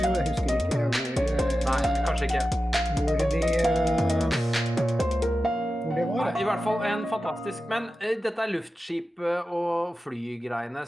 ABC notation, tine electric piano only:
X:1
M:4/4
L:1/8
Q:1/4=133
K:Bbm
V:1 name="Tine electric piano"
z8 | z8 | [B,Bdf]8 | [B,Bd]8 |
[B,Bde]6- [B,Bde] [B,Bde] |]